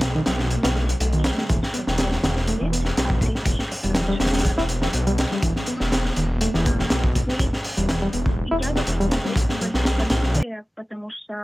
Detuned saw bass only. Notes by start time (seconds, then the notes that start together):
Already playing: B1
0.27 B1
0.64 B1
1.00 B1
1.50 E1
1.87 E1
2.23 E1
2.61 E1
2.97 B1
3.46 E1
3.84 E1
4.20 E1
4.57 E1
4.94 B1
5.42 E1
5.80 E1
6.17 E1
6.54 E1
6.91 B1
7.39 E1
7.77 E1
8.13 E1
8.51 E1
8.87 E1
9.36 B1
9.74 B1
10.10 B1